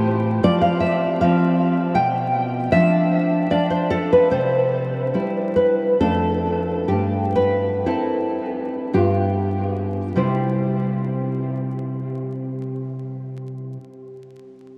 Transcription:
0.00 0.39 A2 medium
0.00 0.39 C5 medium
0.43 1.21 F3 soft
0.43 1.22 C4 medium
0.43 0.61 D5 loud
0.61 0.80 F5 loud
0.80 1.17 E5 medium
1.21 1.91 F3 medium
1.21 1.92 C4 medium
1.21 1.92 F5 medium
1.94 2.69 B2 medium
1.94 2.68 G5 medium
2.72 3.49 F3 medium
2.72 3.50 D4 medium
2.72 3.48 E5 loud
3.50 4.27 F3 soft
3.50 4.27 D4 soft
3.50 3.70 D5 medium
3.70 3.90 C5 medium
3.90 4.11 A4 loud
4.13 4.31 B4 medium
4.31 5.11 C3 medium
4.31 5.52 C5 medium
5.14 5.96 G3 soft
5.14 5.96 E4 soft
5.56 5.98 B4 medium
6.00 6.88 F2 medium
6.00 6.87 A3 soft
6.00 6.87 D4 soft
6.00 6.87 A4 medium
6.88 7.82 G2 soft
6.88 7.34 G4 medium
7.36 7.83 B4 medium
7.86 8.90 C4 soft
7.86 8.90 E4 soft
7.86 8.90 A4 medium
8.93 10.14 G2 soft
8.93 10.14 B3 soft
8.93 10.14 F4 soft
8.93 10.14 G4 medium
10.16 13.76 C3 soft
10.16 13.77 G3 soft
10.16 13.76 E4 soft
10.16 13.77 G4 soft
10.16 13.78 C5 soft

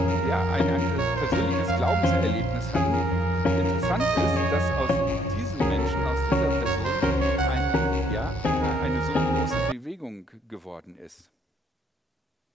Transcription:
0.00 0.18 F2 medium
0.00 0.14 C#4 medium
0.00 0.14 F4 medium
0.00 0.14 A#4 medium
0.08 0.75 A#4 medium
0.08 short guiro medium
0.25 0.54 F2 medium
0.25 high conga soft
0.25 long guiro medium
0.60 0.89 F2 medium
0.60 0.85 C#4 medium
0.60 0.85 F4 medium
0.60 0.86 A#4 medium
0.60 high conga medium
0.60 short guiro medium
0.79 0.96 A#4 medium
0.79 short guiro medium
0.96 1.25 A#1 medium
0.96 1.14 C#5 loud
0.96 high conga soft
0.96 long guiro medium
1.16 1.32 C5 medium
1.32 1.61 F2 medium
1.32 1.57 C#4 medium
1.32 1.57 F4 medium
1.32 1.57 A#4 medium
1.32 1.41 A#4 medium
1.32 high conga medium
1.32 short guiro medium
1.50 1.67 C#5 medium
1.50 short guiro medium
1.68 1.97 F2 medium
1.68 1.76 F5 medium
1.68 high conga soft
1.68 long guiro medium
1.86 2.19 F5 medium
2.03 2.32 F2 medium
2.03 2.28 C#4 medium
2.03 2.29 F4 medium
2.03 2.29 C5 medium
2.03 high conga medium
2.03 short guiro medium
2.22 short guiro medium
2.40 2.68 A#1 medium
2.40 high conga soft
2.40 long guiro medium
2.75 3.04 F2 medium
2.75 3.00 C#4 medium
2.75 3.00 F4 medium
2.75 2.83 G#4 medium
2.75 3.00 G#4 medium
2.75 high conga medium
2.75 short guiro medium
2.93 3.60 A#4 medium
2.93 short guiro medium
3.11 3.40 F2 medium
3.11 high conga soft
3.11 long guiro medium
3.45 3.75 F2 medium
3.45 3.71 C#4 medium
3.45 3.71 F4 medium
3.45 3.71 A#4 medium
3.45 high conga medium
3.45 short guiro medium
3.64 3.81 A#4 medium
3.64 short guiro medium
3.82 4.11 A#1 medium
3.82 3.91 C#5 medium
3.82 high conga soft
3.82 long guiro medium
4.00 4.38 D#5 loud
4.17 4.47 F2 medium
4.17 4.42 C#4 medium
4.17 4.43 F4 medium
4.17 4.43 G#4 medium
4.17 high conga medium
4.17 short guiro medium
4.36 5.07 C#5 medium
4.36 short guiro medium
4.54 4.68 F2 medium
4.54 high conga soft
4.54 long guiro medium
4.71 4.87 C2 medium
4.89 5.05 A#1 medium
4.89 5.14 C#4 medium
4.89 5.14 F4 medium
4.89 5.14 C#5 medium
4.89 high conga medium
4.89 short guiro medium
5.07 5.23 G#1 medium
5.07 short guiro medium
5.25 5.54 F#1 medium
5.25 high conga soft
5.25 long guiro medium
5.60 5.90 C#2 medium
5.60 5.85 C#4 medium
5.60 5.86 F#4 medium
5.60 5.69 G#4 medium
5.60 5.86 A#4 medium
5.60 high conga medium
5.60 short guiro medium
5.77 6.45 A#4 medium
5.77 short guiro medium
5.96 6.24 C#2 medium
5.96 high conga soft
5.96 long guiro medium
6.32 6.60 C#2 medium
6.32 6.57 C#4 medium
6.32 6.57 F#4 medium
6.32 6.57 C#5 medium
6.32 high conga medium
6.32 short guiro medium
6.49 6.65 A#4 medium
6.49 short guiro medium
6.65 6.95 F#1 medium
6.65 6.74 C#5 medium
6.65 high conga soft
6.65 long guiro medium
6.84 7.01 C5 medium
7.02 7.31 C#2 medium
7.02 7.28 C#4 medium
7.02 7.28 F#4 medium
7.02 7.10 A#4 medium
7.02 7.28 C5 medium
7.02 high conga medium
7.02 short guiro medium
7.20 7.37 C#5 medium
7.20 short guiro medium
7.38 7.67 C#2 medium
7.38 7.46 F#5 medium
7.38 high conga soft
7.38 long guiro medium
7.55 7.89 F#5 medium
7.74 8.03 C#2 medium
7.74 7.99 C#4 medium
7.74 7.99 F#4 medium
7.74 7.99 A#4 medium
7.74 high conga medium
7.74 short guiro medium
7.93 short guiro medium
8.10 8.39 G#1 medium
8.10 high conga soft
8.10 long guiro medium
8.45 8.74 D#2 medium
8.45 8.70 C4 medium
8.45 8.70 D#4 medium
8.45 8.71 G#4 medium
8.45 8.54 G#4 medium
8.45 high conga medium
8.45 short guiro medium
8.62 9.30 A#4 medium
8.62 short guiro medium
8.81 9.10 D#2 medium
8.81 high conga soft
8.81 long guiro medium
9.15 9.45 D#2 medium
9.15 9.41 C4 medium
9.15 9.41 D#4 medium
9.15 9.41 G#4 medium
9.15 high conga medium
9.15 short guiro medium
9.34 9.42 A#4 medium
9.34 short guiro medium
9.51 9.72 A#1 medium
9.51 9.71 C#5 loud
9.51 high conga soft
9.51 long guiro medium

